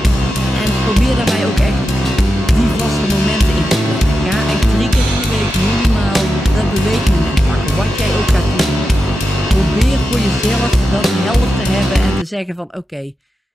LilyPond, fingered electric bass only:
\new Staff \with { instrumentName = "Fingered electric bass" } { \clef bass \time 4/4 \key c \lydian \tempo 4 = 98 c,8 c,8 c,8 c,8 g,8 c,8 c,8 g,8 | d,8 d,8 d,8 d,8 a,8 d,8 d,8 a,8 | g,,8 g,,8 g,,8 g,,8 d,8 g,,8 g,,8 d,8 | g,,8 g,,8 g,,8 g,,8 d,8 g,,8 g,,8 d,8 |
c,8 c,8 c,8 c,8 g,8 c,8 c,8 g,8 | }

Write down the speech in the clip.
En probeer daarbij ook echt die vaste momenten in te plannen. Ga echt drie keer in de week minimaal dat beweegmoment pakken, wat jij ook gaat doen. Probeer voor jezelf dat helder te hebben en te zeggen van oké,